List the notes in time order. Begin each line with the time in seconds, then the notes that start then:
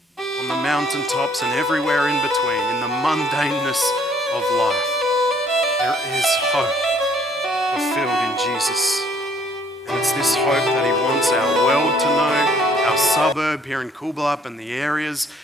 0.18 G4
0.50 E4
0.64 F#4
0.79 G4
1.09 B4
1.39 A4
1.55 B4
1.70 C#5
1.85 B4
1.99 A4
2.30 B4
2.59 A4
2.90 F#4
3.06 G4
3.20 A4
3.50 C#5
3.82 B4
3.97 C#5
4.12 D5
4.27 C#5
4.40 B4
4.70 D5
5.01 B4
5.31 D5
5.48 E5
5.63 D5
5.79 F#5
5.93 G5
6.11 G5
6.24 E5
6.41 D5
6.54 C#5
6.71 D5
6.84 E5
7.00 C#5
7.14 D5
7.44 F#4
7.76 D4
7.91 E4
8.06 F#4
8.38 B4
8.54 A4
8.66 G4
9.88 B2 D3 E4 G4
10.17 B2 D3 E4 G4
10.34 E4 F#4 G4
10.39 D3
10.49 B2 D3 E4 G4
10.66 D3 E4 G4 A4
10.79 B4
10.95 D3 E4 G4
11.08 C#3 B3 E4 A4
11.27 B4
11.38 C#3 B3 E4 A4 C#5
11.55 B3 E4 A4 B4
11.69 C#3 B3 E4 A4
11.85 B3 E4 A4
11.99 B4
12.16 B3 E4 A4
12.28 C#3 F#3 A3 F#4 A4
12.47 G4
12.57 C#3 F#3 A3 F#4
12.75 F#3 A3 F#4 G4
12.88 C#3 F#3 A3 F#4 A4
13.05 F#3 A3 F#4
13.20 C#5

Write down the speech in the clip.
on the mountaintops, and everywhere in between, in the mundaneness of life. There is hope fulfilled in Jesus. And it's this hope that He wants our world to know, our suburb here in Coolbellup and the areas.